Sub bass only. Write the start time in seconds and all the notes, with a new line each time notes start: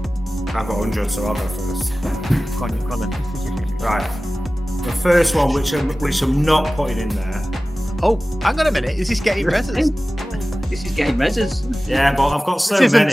0.26 F#1
0.38 F#1
0.60 F#1
0.70 F#1
0.82 F#1
1.15 F#1
1.26 F#1
1.48 F#1
1.59 F#1
1.70 F#1
2.03 F#1
2.14 F#1
2.36 F#1
2.47 F#1
2.58 F#1
2.91 F#1
3.02 F#1
3.24 F#1
3.35 F#1
3.46 F#1
3.79 F#1
3.90 F#1
4.13 F#1
4.23 F#1
4.35 F#1
4.67 F#1
4.79 F#1
5.01 F#1
5.12 F#1
5.23 F#1
5.56 F#1
5.67 F#1
5.89 F#1
6.00 F#1
6.11 F#1
6.44 F#1
6.55 F#1
6.77 F#1
6.88 F#1
6.99 F#1
7.32 F#1
7.43 F#1
7.66 F#1
7.76 F#1
7.88 F#1
8.20 F#1
8.32 F#1
8.54 F#1
8.65 F#1
8.76 F#1
9.09 F#1
9.20 F#1
9.42 F#1
9.53 F#1
9.64 F#1
9.97 F#1
10.08 F#1
10.30 F#1
10.41 F#1
10.52 F#1
10.85 F#1
10.96 F#1
11.19 F#1
11.29 F#1
11.41 F#1
11.73 F#1
11.85 F#1
12.07 F#1
12.17 F#1
12.29 F#1